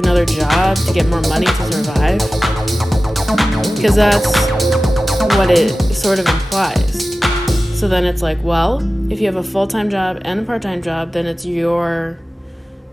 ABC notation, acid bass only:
X:1
M:4/4
L:1/16
Q:1/4=125
K:Aphr
V:1 name="Acid bass" clef=bass
A,, A,, A,, A,, A,, A,, B,, A,, A,, A,, G,, A, E, A,, A, A,, | A,, A,, A,, A,, A,, A,, B,, A,, A,, A,, G,, A, E, A,, A, A,, | A,, A,, A,, A,, A,, A,, B,, A,, A,, A,, G,, A, E, A,, A, A,, | z12 z2 A,,2- |
A,,2 z12 z2 | z16 |]